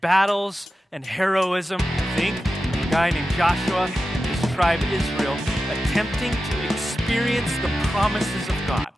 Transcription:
0.28 closed hi-hat medium
0.66 closed hi-hat medium
1.04 closed hi-hat soft
1.42 closed hi-hat medium
1.79 1.97 E1 medium
1.79 1.98 E2 medium
1.79 1.97 B2 loud
1.79 1.98 E3 medium
1.79 kick loud
1.79 ride loud
1.98 2.33 B1 medium
1.98 2.35 B2 medium
1.98 2.36 F#3 medium
1.98 2.36 B3 medium
1.98 kick loud
1.98 ride medium
2.18 snare loud
2.18 ride loud
2.36 muted picked electric bass stroke soft
2.36 muted distorted electric guitar stroke medium
2.36 ride medium
2.45 2.63 G1 medium
2.45 2.63 G2 medium
2.45 2.63 D3 loud
2.45 2.64 G3 loud
2.45 kick loud
2.45 snare soft
2.55 ride medium
2.64 2.73 E1 medium
2.64 2.73 E2 medium
2.64 2.73 B2 medium
2.64 kick medium
2.73 2.82 D2 loud
2.73 2.82 D3 medium
2.73 2.82 A3 medium
2.73 kick medium
2.73 ride medium
2.83 3.01 E1 medium
2.83 2.98 E2 medium
2.83 2.98 B2 medium
2.83 kick medium
2.92 snare loud
2.92 ride loud
3.11 3.29 F#1 medium
3.11 3.29 F#2 medium
3.11 3.30 C#3 loud
3.11 3.30 F#3 loud
3.11 kick loud
3.11 ride medium
3.30 3.48 E1 medium
3.30 3.48 E2 medium
3.30 3.48 B2 loud
3.30 3.50 E3 medium
3.30 kick loud
3.30 ride loud
3.49 3.84 B1 medium
3.49 3.87 B2 medium
3.49 3.87 F#3 loud
3.49 3.87 B3 medium
3.49 kick loud
3.49 ride medium
3.67 snare loud
3.67 ride loud
3.87 muted picked electric bass stroke soft
3.87 muted distorted electric guitar stroke medium
3.87 crash loud
3.96 4.14 G1 loud
3.96 4.15 G2 medium
3.96 4.15 D3 loud
3.96 4.15 G3 loud
3.96 kick loud
3.96 snare soft
4.15 4.24 E1 medium
4.15 4.25 E2 medium
4.15 4.24 B2 medium
4.15 kick medium
4.24 4.33 D2 loud
4.24 4.33 D3 loud
4.24 4.34 A3 loud
4.24 kick medium
4.24 ride medium
4.34 4.52 E1 medium
4.34 4.49 E2 medium
4.34 4.49 B2 medium
4.34 kick medium
4.43 snare loud
4.43 ride loud
4.62 4.80 F#1 loud
4.62 4.80 F#2 medium
4.62 4.80 C#3 loud
4.62 4.81 F#3 loud
4.62 kick loud
4.62 ride medium
4.81 4.99 G1 medium
4.81 4.99 G2 medium
4.81 4.99 D3 loud
4.81 5.00 G3 loud
4.81 kick loud
4.81 ride loud
5.00 5.36 D2 medium
5.00 5.37 D3 medium
5.00 5.38 A3 loud
5.00 5.38 D4 loud
5.00 kick loud
5.00 ride medium
5.19 snare loud
5.19 ride loud
5.38 muted picked electric bass stroke soft
5.38 muted distorted electric guitar stroke medium
5.38 crash loud
5.47 5.56 A1 loud
5.47 5.56 A2 loud
5.47 5.56 E3 loud
5.47 kick loud
5.47 snare soft
5.57 5.83 C2 medium
5.57 5.85 C3 loud
5.57 5.85 G3 loud
5.57 5.85 C4 loud
5.57 kick medium
5.75 ride medium
5.85 5.94 G1 loud
5.85 5.94 G2 medium
5.85 5.94 D3 medium
5.85 kick loud
5.94 6.13 C2 loud
5.94 6.12 C3 medium
5.94 6.13 G3 loud
5.94 6.13 C4 loud
5.94 snare loud
5.94 ride loud
6.13 6.31 D2 loud
6.13 6.32 D3 medium
6.13 6.32 A3 loud
6.13 6.32 D4 loud
6.13 kick loud
6.13 ride medium
6.32 6.50 G1 medium
6.32 6.51 G2 medium
6.32 6.50 D3 loud
6.32 6.51 G3 loud
6.32 kick loud
6.32 ride loud
6.51 6.87 D2 medium
6.51 6.89 D3 medium
6.51 6.89 A3 loud
6.51 6.89 D4 loud
6.51 kick loud
6.51 ride medium
6.70 snare loud
6.70 ride medium
6.89 muted distorted electric guitar stroke medium
6.89 muted picked electric bass stroke soft
6.89 ride medium
6.99 7.07 A1 medium
6.99 7.08 A2 loud
6.99 7.08 E3 loud
6.99 kick loud
7.08 7.35 C2 medium
7.08 7.36 C3 loud
7.08 7.36 G3 loud
7.08 7.37 C4 loud
7.08 kick medium
7.08 ride medium
7.28 ride medium
7.37 7.46 G1 medium
7.37 7.45 G2 medium
7.37 7.46 D3 medium
7.46 7.64 C2 loud
7.46 7.64 C3 loud
7.46 7.65 G3 loud
7.46 7.65 C4 loud
7.46 high tom medium
7.65 7.83 D2 loud
7.65 7.84 D3 medium
7.65 7.84 A3 medium
7.65 7.84 D4 medium
7.65 floor tom medium
7.84 8.02 E1 medium
7.84 8.02 E2 medium
7.84 8.02 B2 loud
7.84 8.03 E3 medium
7.84 kick loud
7.84 crash loud
7.84 ride medium
8.03 8.38 B1 medium
8.03 8.40 B2 medium
8.03 8.40 F#3 medium
8.03 8.40 B3 loud
8.03 kick loud
8.03 ride medium
8.21 snare loud
8.21 ride loud
8.40 muted distorted electric guitar stroke medium
8.40 muted picked electric bass stroke soft
8.40 ride medium
8.50 8.67 G1 loud
8.50 8.68 G2 loud
8.50 8.68 D3 loud
8.50 8.69 G3 loud
8.50 kick loud
8.50 snare soft
8.58 ride medium
8.68 8.77 E1 medium
8.68 8.79 E2 medium
8.68 8.78 B2 medium
8.68 kick medium
8.77 8.84 D2 loud
8.77 8.84 D3 medium
8.77 8.84 A3 loud
8.77 kick medium
8.77 ride medium

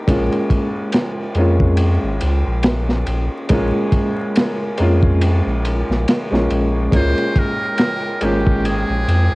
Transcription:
0.07 0.29 A#1 medium
0.07 1.31 G#3 medium
0.07 1.32 A#3 medium
0.07 1.32 C#4 medium
0.07 1.33 F4 medium
0.07 kick loud
0.07 ride medium
0.32 ride soft
0.50 kick medium
0.50 ride medium
0.92 snare loud
0.92 ride medium
1.35 1.98 F2 medium
1.35 3.46 G#3 medium
1.35 3.46 A#3 medium
1.35 3.47 C#4 medium
1.35 ride medium
1.40 3.48 F4 medium
1.60 kick medium
1.77 ride medium
2.03 2.19 G#1 medium
2.21 2.44 C#2 loud
2.21 ride medium
2.47 3.04 A#1 medium
2.63 snare loud
2.63 ride medium
2.89 snare soft
3.07 3.29 A#1 medium
3.07 ride medium
3.49 3.72 A#1 medium
3.49 4.74 G#3 medium
3.49 4.75 A#3 medium
3.49 4.75 C#4 medium
3.49 4.76 F4 medium
3.49 kick loud
3.49 ride medium
3.92 kick medium
3.92 ride medium
4.36 snare loud
4.36 ride medium
4.78 5.42 F2 medium
4.78 6.27 G#3 medium
4.78 6.27 A#3 medium
4.78 6.28 C#4 medium
4.78 ride medium
4.82 6.29 F4 medium
5.03 kick medium
5.21 ride medium
5.46 5.83 A#1 medium
5.65 ride medium
5.89 6.05 A#1 medium
5.89 snare soft
6.08 snare loud
6.08 ride medium
6.31 6.48 A#1 medium
6.31 6.88 G#3 medium
6.31 6.89 A#3 medium
6.31 6.89 C#4 medium
6.31 6.89 F4 medium
6.31 snare soft
6.50 6.89 A#1 medium
6.50 ride medium
6.91 7.14 C#2 medium
6.91 8.16 G#3 medium
6.91 8.17 A#3 medium
6.91 8.18 C#4 medium
6.91 9.35 G5 medium
6.91 kick loud
6.91 ride medium
6.96 8.19 F4 medium
6.96 7.40 C5 loud
7.18 ride soft
7.36 8.26 A#4 loud
7.36 kick medium
7.36 ride medium
7.78 snare loud
7.78 ride medium
8.21 8.84 G#1 medium
8.21 9.35 G#3 medium
8.21 9.35 A#3 medium
8.21 9.35 C#4 medium
8.21 9.35 F4 medium
8.21 8.67 G4 medium
8.21 ride medium
8.47 kick medium
8.65 9.35 G#4 loud
8.65 ride medium
8.89 9.05 A#1 medium
9.08 9.29 F2 loud
9.08 ride medium

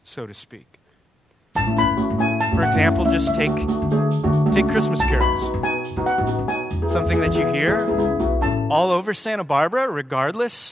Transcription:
1.55 1.82 A1 medium
1.55 1.76 A5 loud
1.55 shaker medium
1.67 1.73 A3 medium
1.67 1.73 C#4 medium
1.67 1.73 E4 medium
1.76 1.90 A3 medium
1.76 1.90 C#4 medium
1.76 1.90 E4 medium
1.76 2.22 B5 medium
1.76 shaker medium
1.88 1.96 A1 medium
1.97 2.11 A3 medium
1.97 2.11 C#4 medium
1.97 2.11 F#4 medium
1.97 shaker medium
2.10 2.45 A2 medium
2.18 2.38 A3 medium
2.18 2.39 C#4 medium
2.18 2.39 E4 medium
2.18 2.40 G#5 medium
2.18 shaker medium
2.40 2.63 A5 medium
2.40 shaker medium
2.51 2.70 A2 medium
2.51 2.64 A3 medium
2.51 2.65 C#4 medium
2.51 2.65 F#4 medium
2.62 3.07 F#5 medium
2.62 shaker medium
2.73 2.91 F#1 medium
2.73 2.80 A3 medium
2.73 2.80 C#4 medium
2.73 2.80 E4 medium
2.83 2.97 A3 medium
2.83 2.98 C#4 medium
2.83 2.98 E4 medium
2.83 shaker medium
2.95 3.21 C#2 medium
3.05 3.25 A3 medium
3.05 3.25 C#4 medium
3.05 3.25 E4 medium
3.05 3.26 E5 medium
3.05 shaker medium
3.25 3.53 D2 medium
3.25 4.09 E5 medium
3.25 shaker medium
3.37 3.44 A3 medium
3.37 3.44 D4 medium
3.37 3.44 F#4 medium
3.47 3.61 A3 medium
3.47 3.61 D4 medium
3.47 3.61 F#4 medium
3.47 shaker medium
3.60 3.68 D2 medium
3.68 3.83 A3 medium
3.68 3.83 D4 medium
3.68 3.83 F#4 medium
3.68 shaker medium
3.82 4.16 D3 medium
3.90 4.11 A3 medium
3.90 4.11 D4 medium
3.90 4.11 G#4 medium
3.90 shaker medium
4.11 shaker medium
4.24 4.42 D3 medium
4.24 4.37 A3 medium
4.24 4.36 D4 medium
4.24 4.36 F#4 medium
4.33 shaker medium
4.46 4.63 C#2 medium
4.46 4.52 A3 medium
4.46 4.52 D4 medium
4.46 4.52 F#4 medium
4.54 4.69 A3 medium
4.54 4.69 D4 medium
4.54 4.69 F#4 medium
4.54 shaker medium
4.68 4.93 D3 medium
4.76 4.96 A3 medium
4.76 4.96 D4 medium
4.76 4.96 F#4 medium
4.76 shaker medium
4.98 5.25 B1 medium
4.98 5.21 A5 loud
4.98 shaker medium
5.10 5.16 B3 medium
5.10 5.16 D#4 medium
5.10 5.16 F#4 medium
5.20 5.34 B3 medium
5.20 5.34 D#4 medium
5.20 5.34 F#4 medium
5.20 5.64 B5 medium
5.20 shaker medium
5.32 5.40 B1 medium
5.42 5.55 B3 medium
5.42 5.55 D#4 medium
5.42 5.55 F#4 medium
5.42 shaker medium
5.54 5.88 B2 medium
5.63 5.82 B3 medium
5.63 5.82 D#4 medium
5.63 5.83 F#4 medium
5.63 6.07 G#5 medium
5.63 shaker medium
5.84 shaker medium
5.96 6.13 B2 medium
5.96 6.09 B3 medium
5.96 6.09 D#4 medium
5.96 6.09 F#4 medium
6.06 6.50 F#5 medium
6.06 shaker medium
6.18 6.35 A1 medium
6.18 6.24 B3 medium
6.18 6.24 D#4 medium
6.18 6.24 F#4 medium
6.27 6.41 B3 medium
6.27 6.41 D#4 medium
6.27 6.41 F#4 medium
6.27 shaker medium
6.39 6.64 B2 medium
6.48 6.68 B3 medium
6.48 6.68 D#4 medium
6.48 6.68 F#4 medium
6.48 7.95 G#5 medium
6.48 shaker medium
6.70 6.97 E2 medium
6.70 shaker medium
6.82 6.88 B3 medium
6.82 6.88 E4 medium
6.82 6.88 G#4 medium
6.91 7.05 B3 medium
6.91 7.05 E4 medium
6.91 7.04 G#4 medium
6.91 shaker medium
7.05 7.12 E2 medium
7.13 7.26 B3 medium
7.13 7.27 E4 medium
7.13 7.26 G#4 medium
7.13 shaker medium
7.26 7.60 E3 medium
7.34 7.54 B3 medium
7.34 7.54 E4 medium
7.34 7.54 G#4 medium
7.34 shaker medium
7.56 shaker medium
7.67 7.85 E3 medium
7.67 7.80 B3 medium
7.67 7.80 E4 medium
7.67 7.80 G#4 medium
7.79 shaker medium
7.87 7.98 C#2 medium
7.87 7.94 B3 medium
7.87 7.94 E4 medium
7.87 7.94 G#4 medium
7.98 8.19 C#2 medium
7.98 8.12 B3 medium
7.98 8.12 E4 medium
7.98 8.12 G#4 medium
7.98 shaker medium
8.20 8.39 B1 medium
8.20 8.39 B3 medium
8.20 8.39 E4 medium
8.20 8.40 F#4 medium
8.20 shaker medium
8.41 8.62 A1 medium
8.41 8.61 C#4 medium
8.41 8.61 E4 medium
8.41 8.62 A4 medium
8.41 8.62 A5 medium
8.41 shaker medium

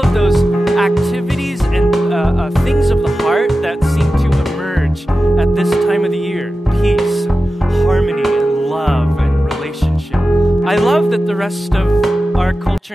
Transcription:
0.00 0.43 F1 loud
0.00 0.51 F3 medium
0.00 2.30 A#3 medium
0.00 1.98 C#4 medium
0.00 0.49 D#4 medium
0.00 0.49 G4 medium
0.00 0.49 G#4 loud
0.00 cajon bass loud
0.24 cajon slap soft
0.35 cajon bass loud
0.52 1.61 F3 medium
0.52 1.62 D#4 medium
0.52 1.62 G4 medium
0.52 1.63 G#4 loud
0.52 cajon slap soft
0.67 cajon slap loud
0.87 cajon slap soft
0.97 cajon bass loud
1.17 cajon slap soft
1.30 cajon bass loud
1.49 cajon slap soft
1.60 1.86 G#1 medium
1.60 2.60 F3 medium
1.60 2.61 D#4 medium
1.60 2.62 G4 medium
1.60 2.56 G#4 loud
1.60 cajon bass loud
1.80 cajon slap soft
1.93 cajon slap loud
2.12 cajon slap soft
2.24 2.39 F1 medium
2.24 cajon slap soft
2.42 cajon slap soft
2.55 2.96 F1 loud
2.55 3.01 A#3 medium
2.55 3.01 D4 medium
2.55 3.02 G#4 loud
2.55 cajon bass loud
2.75 cajon slap soft
2.88 cajon slap soft
3.05 3.82 A#3 loud
3.05 3.88 D4 medium
3.05 3.90 G#4 loud
3.05 cajon bass medium
3.19 cajon slap loud
3.40 cajon slap soft
3.49 cajon bass loud
3.69 cajon slap soft
3.81 4.07 D#2 loud
3.81 4.12 D#3 loud
3.81 4.04 A#3 medium
3.81 4.05 C#4 medium
3.81 4.05 G4 loud
3.81 cajon slap medium
4.00 cajon bass loud
4.13 4.39 C#2 medium
4.13 5.13 D#3 medium
4.13 7.35 A#3 medium
4.13 7.04 C#4 medium
4.13 5.08 G4 loud
4.13 cajon slap soft
4.32 cajon bass loud
4.46 cajon slap loud
4.65 cajon slap soft
4.77 4.92 D#2 loud
4.77 cajon slap soft
4.95 cajon slap soft
5.08 5.49 F1 loud
5.08 5.56 F3 medium
5.08 5.54 D#4 medium
5.08 5.54 G4 medium
5.08 5.54 G#4 loud
5.08 cajon slap soft
5.29 cajon slap soft
5.40 cajon slap soft
5.57 6.66 F3 medium
5.57 6.67 D#4 medium
5.57 6.67 G4 medium
5.57 6.69 G#4 loud
5.57 cajon slap soft
5.72 cajon slap loud
5.92 cajon slap soft
6.04 cajon slap soft
6.22 cajon slap soft
6.34 cajon slap medium
6.54 cajon slap soft
6.65 6.91 G#1 medium
6.65 7.66 F3 medium
6.65 7.67 D#4 medium
6.65 7.67 G4 medium
6.65 7.61 G#4 medium
6.65 cajon slap soft
6.86 cajon slap soft
6.98 cajon slap loud
7.17 cajon slap soft
7.29 7.44 F1 medium
7.29 cajon slap soft
7.48 cajon slap soft
7.60 8.01 F1 loud
7.60 8.06 A#3 medium
7.60 8.07 D4 medium
7.60 8.07 G#4 medium
7.60 cajon slap soft
7.81 cajon slap soft
7.93 cajon slap soft
8.10 8.88 A#3 medium
8.10 8.93 D4 medium
8.10 8.95 G#4 loud
8.10 cajon slap soft
8.25 cajon slap loud
8.45 cajon slap soft
8.57 cajon slap soft
8.75 cajon slap soft
8.87 9.12 D#2 loud
8.87 9.17 D#3 loud
8.87 9.10 A#3 medium
8.87 9.10 C#4 medium
8.87 9.10 G4 medium
8.87 cajon slap soft
9.06 cajon slap soft
9.18 9.44 C#2 medium
9.18 10.18 D#3 medium
9.18 12.40 A#3 medium
9.18 12.08 C#4 medium
9.18 10.13 G4 medium
9.18 cajon slap soft
9.38 cajon slap soft
9.51 cajon slap loud
9.70 cajon slap soft
9.82 9.97 D#2 medium
9.82 cajon slap soft
10.00 cajon slap soft
10.13 10.54 F1 loud
10.13 10.62 F3 medium
10.13 10.59 D#4 medium
10.13 10.59 G4 medium
10.13 10.60 G#4 loud
10.13 cajon slap soft
10.34 cajon slap soft
10.46 cajon slap soft
10.62 11.71 F3 medium
10.62 11.73 D#4 medium
10.62 11.73 G4 medium
10.62 11.73 G#4 loud
10.62 cajon slap soft
10.77 cajon slap loud
10.97 cajon slap soft
11.09 cajon slap soft
11.27 cajon slap soft
11.39 cajon slap soft
11.59 cajon slap soft
11.70 11.97 G#1 medium
11.70 12.71 F3 medium
11.70 12.72 D#4 medium
11.70 12.72 G4 medium
11.70 12.66 G#4 medium
11.70 cajon slap soft
11.91 cajon slap soft
12.04 cajon slap loud
12.23 cajon slap soft
12.35 12.50 F1 medium
12.35 cajon slap soft
12.53 cajon slap soft
12.65 12.78 F1 loud
12.65 12.78 A#3 medium
12.65 12.78 D4 medium
12.65 12.78 G#4 loud
12.65 cajon slap soft

